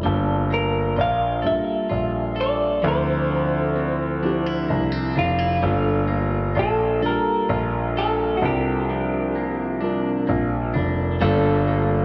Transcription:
0.03 G1 G3 A#3 D4 F4 A5
0.50 A#3 A#4
0.96 A#1 F4
1.01 F5
1.42 A#1 G3 A#3 D4 F4 G4 A4
1.47 E5
1.89 A#1 F4
2.36 A4
2.41 D5
2.82 D2 D3 F3 C4 D4 E4 A4
2.88 C5
3.30 F3
3.76 C4
4.23 F3 C4 D4 E4 G4
4.46 E4
4.69 C2 A#3
4.92 C4
5.15 F1 D4 F4
5.39 E4
5.62 G1 G3 A3 D4 F4 A4
5.70 A#3
6.07 A#3
6.55 A#1 F4
6.59 A4
7.01 A#1 G3 A#3 D4 F4 A4
7.06 A#4
7.10 G4
7.49 A#1 F4
7.97 A4
8.37 G3 F#4
8.42 C2 C3 C4 D4 F4 G4 A#4
8.89 F3
9.35 A#3
9.81 G3 C4 D4 F4 A#4
10.27 A#1 A#3
10.74 F1 D4
11.21 G1 G3 A#3 D4 F4 A4
11.68 A#3

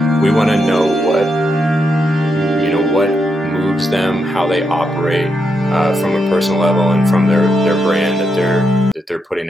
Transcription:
Already playing: D#3 A#3 D4 G4 C5 F5
3.93 C3
4.17 A4
4.24 G3
6.29 E5

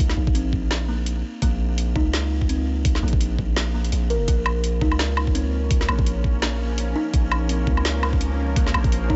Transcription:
Already playing: C#2
0.10 snare
0.17 A#1
0.27 kick
0.35 C4, closed hi-hat
0.53 kick
0.71 snare, closed hi-hat
0.89 A#3
1.06 closed hi-hat
1.42 A#1 A#3, kick, closed hi-hat
1.78 closed hi-hat
1.96 C#2 D#4, kick
2.13 snare, closed hi-hat
2.41 kick
2.49 C4, closed hi-hat
2.85 kick, closed hi-hat
2.95 snare
3.03 A#1 A#3
3.08 closed hi-hat
3.13 kick
3.21 closed hi-hat
3.39 A#1, kick
3.56 A#3, snare, closed hi-hat
3.74 A#3
3.84 closed hi-hat
3.92 A#1, closed hi-hat
4.10 A#4, closed hi-hat
4.28 A#1 F3 A#3, kick, closed hi-hat
4.42 C#4, low woodblock
4.48 A#3
4.54 A#4
4.64 closed hi-hat
4.81 C#2 D#4, kick
4.92 low woodblock
4.99 snare, closed hi-hat
5.17 low woodblock
5.27 kick
5.35 C4, closed hi-hat
5.71 kick, closed hi-hat
5.81 snare
5.88 A#1 A#3, low woodblock
5.99 kick
6.06 closed hi-hat
6.24 kick
6.42 A#3, snare, closed hi-hat
6.78 closed hi-hat
6.96 D#4
7.14 A#1, kick, closed hi-hat
7.32 low woodblock
7.49 C4, closed hi-hat
7.67 C#2, kick
7.77 low woodblock
7.85 snare, closed hi-hat
8.03 A#3, low woodblock
8.13 kick
8.21 closed hi-hat
8.56 A#3, kick, closed hi-hat
8.67 snare
8.74 A#1, low woodblock
8.84 kick, closed hi-hat
8.92 closed hi-hat
9.10 D#4, kick

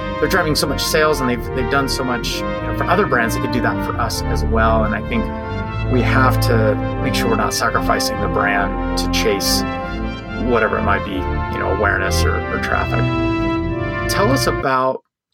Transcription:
Already playing: G1 G2 D#4 C5
0.13 A1 A2
0.36 G1 G2
0.58 F1 F2 F4 A#4
0.79 G1 G2
1.00 F1 F2 A4
1.21 D#1 D#2
1.44 D1 D2 G4 A#4
1.66 D#1 D#2
1.88 F4
2.09 F1 F2
2.31 G1 G2 D#4 C5
2.53 A1 A2
2.74 A#1 A#2 D5
2.96 C2 C3
3.18 A#1 A#2 D4 C5
3.39 A1 A2
3.62 G1 G2 A#4
3.85 F1 F2
4.08 D1 D2 C4 A4
4.52 A#3 A#4
4.75 C5
4.96 F1 F2 A3 C5
5.41 G1 G2 F5
5.63 A1 A2 E5
5.84 C4 E5
6.07 D5
6.29 C5
6.51 A#4
6.73 G1 G2 C5
6.94 D5
7.17 E5
7.40 D5
7.61 F1 F2 C4 C5
7.83 D5
8.05 E1 E2 C5
8.26 A#4
8.48 F1 F2 A4
8.71 A#4
9.14 C5
9.35 G1 G2 D5
9.57 E5
9.79 A1 A2 F5
10.01 G5
10.23 F1 F2 A3 F5
10.43 E5
10.65 E1 E2 D5
10.87 C5
11.08 D1 D2 F4 A4
11.52 E1 E2
11.73 F1 F2
11.96 E1 E2 G4 C5
12.40 C2 C3 D5
12.63 B1 B2 E5
12.84 B1 B2 E4
13.06 A1 A2
13.29 G1 G2
13.50 F1 F2
13.70 G1 G2 F4 D5
13.92 A1 A2
14.14 B1 B2
14.35 A1 A2
14.57 G1 G2 C5

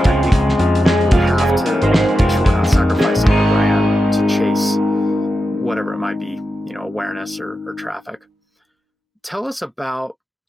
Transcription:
Already playing: C#3 F3 G#3
0.04 C#2 G#3 C4 F4, kick, closed hi-hat
0.23 closed hi-hat
0.32 C#2 G#3, kick, closed hi-hat
0.49 snare
0.59 F2 F3, closed hi-hat
0.75 closed hi-hat
0.85 G#3 C4 G#4, snare
1.01 closed hi-hat
1.11 F1 F2 G#3 F4, kick, closed hi-hat
1.28 closed hi-hat
1.38 F2 C4 G#4, closed hi-hat
1.66 D#3, closed hi-hat
1.82 G#1 D#4 C5, closed hi-hat
1.92 G#3 D#4 C5, snare
2.08 closed hi-hat
2.19 F1 G#3 C4 F4, kick, closed hi-hat
2.37 closed hi-hat
2.45 F2 G#3, kick, closed hi-hat
2.63 snare
2.72 F2 D#3, kick, closed hi-hat
2.90 closed hi-hat
2.99 G#3 C4 G#4, snare
3.16 A#1
3.23 G#1 G#2 D#3 G#3, kick, crash
3.29 C4 D#4

